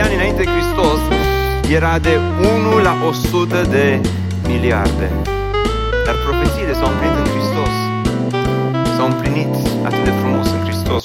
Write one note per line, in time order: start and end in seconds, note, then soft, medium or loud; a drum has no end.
0.00 0.43 F1 medium
0.00 0.41 F3 medium
0.00 0.41 G#3 medium
0.00 0.42 C4 medium
0.00 0.42 D4 medium
0.00 0.42 F4 medium
0.00 kick soft
0.00 hi-hat pedal medium
0.00 ride medium
0.04 snare medium
0.30 ride soft
0.44 0.83 G1 medium
0.44 0.73 F4 medium
0.44 kick soft
0.44 ride medium
0.72 1.10 D#4 medium
0.83 1.23 B1 medium
0.83 kick soft
0.83 snare medium
0.83 hi-hat pedal soft
0.83 ride medium
0.97 snare soft
1.10 1.23 D#3 medium
1.10 1.23 G3 medium
1.10 1.23 A#3 medium
1.10 1.23 D4 medium
1.10 1.24 F4 medium
1.10 1.61 G4 loud
1.10 snare soft
1.24 1.63 C2 medium
1.24 kick soft
1.24 ride medium
1.64 2.03 D#2 medium
1.64 kick soft
1.64 snare medium
1.64 hi-hat pedal medium
1.64 ride medium
2.04 2.43 F2 medium
2.04 2.32 F4 medium
2.04 kick soft
2.04 ride medium
2.30 2.70 D#4 medium
2.44 2.83 G2 medium
2.44 kick soft
2.44 snare medium
2.44 hi-hat pedal medium
2.44 ride medium
2.71 2.83 F#3 medium
2.71 2.83 A3 medium
2.71 2.84 B3 medium
2.71 2.84 D#4 medium
2.71 3.21 F#4 medium
2.71 2.84 F#4 medium
2.84 3.23 B2 medium
2.84 kick soft
2.84 ride medium
3.24 3.63 A2 medium
3.24 kick soft
3.24 snare medium
3.24 hi-hat pedal medium
3.24 ride medium
3.50 4.02 F#3 medium
3.50 4.02 A3 medium
3.50 4.02 B3 medium
3.50 4.02 D#4 medium
3.50 4.02 F#4 medium
3.50 ride soft
3.64 4.03 G2 medium
3.64 kick soft
3.64 ride medium
4.04 4.43 F#2 medium
4.04 kick soft
4.04 snare medium
4.04 hi-hat pedal medium
4.04 ride medium
4.31 ride soft
4.44 4.83 E2 medium
4.44 5.05 E3 medium
4.44 5.05 G3 medium
4.44 5.05 B3 medium
4.44 5.05 D4 medium
4.44 5.06 F#4 medium
4.44 kick soft
4.44 ride medium
4.71 ride soft
4.84 5.23 D2 medium
4.84 kick soft
4.84 snare medium
4.84 hi-hat pedal medium
4.84 ride medium
5.10 5.23 E3 medium
5.10 5.24 G3 medium
5.10 5.24 B3 medium
5.10 5.24 D4 medium
5.10 5.24 F#4 medium
5.25 5.64 G1 medium
5.25 5.50 G4 medium
5.25 kick soft
5.25 ride medium
5.53 5.69 G#4 loud
5.65 6.04 A1 medium
5.65 5.92 A4 medium
5.65 kick soft
5.65 snare medium
5.65 hi-hat pedal medium
5.65 ride medium
5.92 6.08 B4 loud
6.05 6.44 B1 medium
6.05 6.32 A4 medium
6.05 kick soft
6.05 ride medium
6.32 6.49 F4 loud
6.45 6.58 D2 medium
6.45 6.74 C#4 medium
6.45 kick soft
6.45 snare medium
6.45 hi-hat pedal medium
6.45 ride medium
6.59 6.72 B1 medium
6.73 6.85 A1 medium
6.73 6.89 E4 loud
6.85 6.98 E2 medium
6.85 7.46 G3 medium
6.85 7.46 G#3 medium
6.85 7.47 C4 medium
6.85 7.47 D4 medium
6.85 7.03 D4 medium
6.85 7.47 E4 medium
6.85 kick soft
6.85 ride medium
6.99 7.12 D2 medium
6.99 7.16 E4 loud
7.13 7.25 C2 medium
7.13 7.29 D4 medium
7.25 7.64 G#2 medium
7.25 7.54 C4 medium
7.25 kick soft
7.25 snare medium
7.25 hi-hat pedal soft
7.25 ride medium
7.53 8.06 F#4 loud
7.65 8.04 A2 medium
7.65 kick soft
7.65 ride medium
8.05 8.44 B2 medium
8.05 8.29 G3 medium
8.05 8.29 A3 medium
8.05 8.29 B3 medium
8.05 8.29 C4 medium
8.05 8.29 E4 medium
8.05 kick soft
8.05 snare medium
8.05 hi-hat pedal medium
8.05 ride medium
8.30 8.45 G4 loud
8.30 ride soft
8.44 8.84 C3 medium
8.44 8.68 G3 medium
8.44 8.68 A3 medium
8.44 8.68 B3 medium
8.44 8.68 C4 medium
8.44 8.69 E4 medium
8.44 8.70 G4 medium
8.44 kick soft
8.44 ride medium
8.74 9.23 E4 medium
8.85 9.24 B2 medium
8.85 kick soft
8.85 snare medium
8.85 hi-hat pedal medium
8.85 ride medium
9.11 ride soft
9.24 9.64 C3 medium
9.24 10.36 G3 medium
9.24 10.37 A#3 medium
9.24 10.37 C4 medium
9.24 10.37 D4 medium
9.24 10.37 E4 medium
9.24 kick soft
9.24 ride medium
9.65 10.04 A#2 medium
9.65 kick soft
9.65 snare medium
9.65 hi-hat pedal medium
9.65 ride medium
9.91 10.05 G4 loud
9.91 ride soft
10.05 10.44 G2 medium
10.05 10.30 G4 medium
10.05 kick soft
10.05 ride medium
10.33 10.83 E4 medium
10.45 10.84 F#2 medium
10.45 kick soft
10.45 snare medium
10.45 hi-hat pedal medium
10.45 ride medium
10.72 ride soft
10.85 11.00 F2 medium
10.85 11.00 G3 medium
10.85 11.00 A3 medium
10.85 11.00 C4 medium
10.85 11.00 E4 medium
10.85 11.00 F4 medium
10.85 kick soft
10.85 ride medium